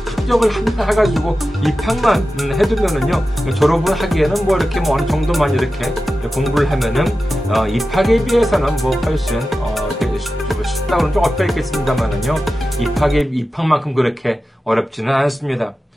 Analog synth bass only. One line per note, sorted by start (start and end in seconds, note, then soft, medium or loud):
0.00 0.14 D1 medium
0.18 0.77 G1 loud
0.81 1.26 G1 medium
1.30 1.50 G1 medium
1.54 1.64 G2 medium
1.65 1.77 D2 medium
1.79 1.88 C2 medium
1.90 2.11 D1 medium
2.15 2.74 G1 loud
2.77 3.23 G1 medium
3.26 3.47 G1 medium
3.51 3.60 G2 medium
3.87 4.08 D1 medium
4.11 4.71 G1 loud
4.74 5.20 G1 medium
5.23 5.44 G1 medium
5.48 5.57 G2 medium
5.83 6.05 D1 medium
6.08 6.67 G1 loud
6.71 7.17 G1 medium
7.20 7.40 G1 medium
7.45 7.54 G2 medium
7.80 8.01 D1 loud
8.05 8.64 G1 loud
8.67 9.13 G1 medium
9.17 9.37 G1 medium
9.52 9.64 G1 loud
9.66 9.75 F1 loud
9.77 9.88 D1 loud
10.01 10.61 G1 medium
10.64 11.10 G1 medium
11.13 11.34 G1 medium
11.38 11.47 G2 medium
11.74 11.95 D1 loud
11.98 12.58 G1 loud
12.61 13.07 G1 medium
13.10 13.21 G1 medium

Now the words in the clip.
합격을 해가지고 입학만 음, 해두면은요, 졸업을 하기에는 뭐 이렇게 뭐 어느 정도만 이렇게 공부를 하면은, 어, 입학에 비해서는 뭐 훨씬, 어, 뭐 쉽다고는 좀 엎여 있겠습니다만은요, 입학에, 입학만큼 그렇게 어렵지는 않습니다.